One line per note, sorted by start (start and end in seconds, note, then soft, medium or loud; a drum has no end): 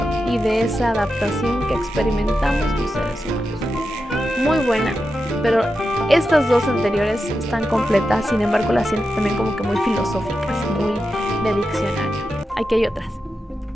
0.00 0.15 D2 loud
0.00 0.17 D4 medium
0.00 0.18 F4 medium
0.00 0.74 F4 loud
0.00 0.18 A4 medium
0.11 high conga medium
0.11 short guiro medium
0.27 0.41 A1 medium
0.27 cowbell medium
0.27 low conga medium
0.27 long guiro medium
0.61 0.88 A1 medium
0.61 0.84 D4 medium
0.61 0.85 F4 medium
0.61 0.85 A4 loud
0.61 cowbell medium
0.61 high conga medium
0.61 low conga medium
0.61 short guiro medium
0.77 short guiro medium
0.94 1.48 G1 loud
0.94 1.09 D5 medium
0.94 cowbell loud
0.94 long guiro medium
1.10 1.29 C5 medium
1.27 1.51 D4 medium
1.27 1.52 G4 medium
1.27 1.43 A4 loud
1.27 1.52 A#4 medium
1.27 cowbell medium
1.27 high conga medium
1.27 short guiro medium
1.43 1.60 G4 medium
1.43 high conga medium
1.43 short guiro medium
1.61 1.75 D2 medium
1.61 1.77 G4 medium
1.61 cowbell medium
1.61 low conga medium
1.61 long guiro medium
1.94 2.22 D2 medium
1.94 2.18 D4 loud
1.94 2.19 G4 medium
1.94 2.19 A#4 loud
1.94 cowbell medium
1.94 high conga medium
1.94 low conga medium
1.94 short guiro medium
2.10 short guiro medium
2.27 2.82 D2 loud
2.27 2.44 D5 medium
2.27 cowbell loud
2.27 long guiro medium
2.45 2.63 C5 medium
2.60 2.85 D4 medium
2.60 2.85 F4 medium
2.60 2.80 A4 medium
2.60 2.85 A4 medium
2.60 cowbell medium
2.60 high conga medium
2.60 short guiro medium
2.77 2.94 G4 medium
2.77 short guiro medium
2.94 3.08 A1 medium
2.94 3.11 D4 loud
2.94 cowbell medium
2.94 low conga medium
2.94 long guiro medium
3.27 3.55 A1 medium
3.27 3.51 D4 medium
3.27 3.51 F4 medium
3.27 3.52 C5 loud
3.27 cowbell medium
3.27 high conga medium
3.27 low timbale medium
3.27 short guiro medium
3.44 short guiro medium
3.61 3.74 C2 loud
3.61 3.72 C4 medium
3.61 3.72 E4 loud
3.61 3.72 G4 medium
3.61 high conga medium
3.61 high timbale loud
3.61 long guiro loud
4.10 4.24 C2 medium
4.10 4.23 C4 medium
4.10 4.23 E4 medium
4.10 4.23 G4 loud
4.10 4.75 C5 loud
4.10 high conga loud
4.10 high timbale loud
4.10 long guiro medium
4.44 4.58 C2 loud
4.44 4.56 C4 loud
4.44 4.56 E4 loud
4.44 4.56 G4 loud
4.44 high conga loud
4.44 high timbale medium
4.44 long guiro loud
4.78 4.91 C2 loud
4.78 4.90 C4 medium
4.78 4.90 E4 loud
4.78 4.90 G4 medium
4.78 4.94 A4 loud
4.78 high conga loud
4.78 high timbale loud
4.78 long guiro loud
4.95 5.49 D2 loud
4.95 5.11 D4 medium
4.95 cowbell loud
4.95 long guiro medium
5.13 5.28 C4 medium
5.29 5.52 A3 medium
5.29 5.52 D4 medium
5.29 5.45 D4 medium
5.29 5.52 F4 medium
5.29 cowbell medium
5.29 high conga medium
5.29 short guiro medium
5.45 5.53 D4 medium
5.45 short guiro medium
5.61 5.75 A1 medium
5.61 5.71 F4 medium
5.61 cowbell medium
5.61 long guiro medium
5.79 6.31 G4 loud
5.79 high conga medium
5.94 6.22 A1 medium
5.94 6.19 A3 medium
5.94 6.19 D4 medium
5.94 6.19 G4 medium
5.94 cowbell medium
5.94 high conga medium
5.94 short guiro medium
6.12 short guiro medium
6.28 6.82 G1 medium
6.28 6.62 A4 medium
6.28 cowbell loud
6.28 long guiro medium
6.61 6.86 A#3 medium
6.61 6.86 D4 medium
6.61 6.96 G4 loud
6.61 6.86 G4 medium
6.61 cowbell medium
6.61 high conga medium
6.61 short guiro medium
6.77 short guiro medium
6.94 7.09 D2 medium
6.94 7.29 D4 medium
6.94 cowbell medium
6.94 long guiro medium
7.13 high conga medium
7.27 7.55 D2 medium
7.27 7.53 A#3 medium
7.27 7.53 D4 medium
7.27 7.53 A4 medium
7.27 cowbell medium
7.27 high conga medium
7.27 low conga medium
7.27 low timbale medium
7.27 short guiro medium
7.43 short guiro medium
7.60 8.16 D2 loud
7.60 7.77 D4 medium
7.60 cowbell loud
7.60 long guiro medium
7.77 7.86 C4 loud
7.84 7.92 D4 medium
7.90 8.27 C4 medium
7.90 short guiro medium
7.95 8.19 A3 medium
7.95 8.19 D4 medium
7.95 8.19 F4 medium
7.95 cowbell medium
7.95 high conga medium
8.11 short guiro medium
8.28 8.43 A1 loud
8.28 8.36 D4 medium
8.28 cowbell medium
8.28 long guiro medium
8.44 8.81 F4 loud
8.61 8.89 D2 medium
8.61 8.85 A3 medium
8.61 8.86 D4 medium
8.61 8.86 E4 medium
8.61 cowbell medium
8.61 high conga medium
8.61 low timbale medium
8.61 short guiro medium
8.78 short guiro medium
8.85 8.95 A4 medium
8.95 9.49 C2 medium
8.95 9.59 G4 loud
8.95 cowbell loud
8.95 long guiro medium
9.28 9.53 G3 medium
9.28 9.53 C4 medium
9.28 9.53 E4 medium
9.28 cowbell medium
9.28 high conga medium
9.28 short guiro medium
9.45 low conga medium
9.45 short guiro medium
9.61 9.76 G2 medium
9.61 10.10 G4 loud
9.61 cowbell medium
9.61 long guiro medium
9.94 10.23 A1 medium
9.94 10.20 G3 medium
9.94 10.20 C4 medium
9.94 10.20 E4 medium
9.94 cowbell medium
9.94 high conga medium
9.94 low conga medium
9.94 low timbale medium
9.94 short guiro medium
10.11 short guiro medium
10.29 10.83 D2 medium
10.29 10.46 D4 medium
10.29 cowbell loud
10.29 long guiro medium
10.48 10.65 C4 medium
10.62 10.86 A3 medium
10.62 10.86 D4 medium
10.62 10.80 D4 medium
10.62 10.87 F4 medium
10.62 cowbell medium
10.62 high conga medium
10.62 short guiro medium
10.79 10.99 D4 medium
10.79 short guiro medium
10.96 11.10 A1 medium
10.96 11.12 F4 medium
10.96 cowbell medium
10.96 long guiro medium
11.13 11.64 G4 loud
11.13 high conga medium
11.29 11.56 A1 medium
11.29 11.53 A3 medium
11.29 11.53 D4 medium
11.29 11.53 E4 medium
11.29 cowbell medium
11.29 high conga medium
11.29 short guiro medium
11.45 short guiro medium
11.62 12.17 G1 loud
11.62 11.96 A4 medium
11.62 cowbell medium
11.62 long guiro medium
11.95 12.20 A#3 medium
11.95 12.20 D4 medium
11.95 12.20 G4 medium
11.95 12.28 G4 medium
11.95 cowbell medium
11.95 high conga medium
11.95 short guiro medium
12.12 low conga medium
12.12 short guiro medium
12.30 12.43 D2 medium
12.30 12.43 D4 medium
12.30 cowbell medium
12.30 long guiro medium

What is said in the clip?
y de esa adaptación que experimentamos los seres humanos. Muy buena, pero estas dos anteriores están completas, sin embargo las siento también como que muy filosóficas, muy de diccionario. Aquí hay otras.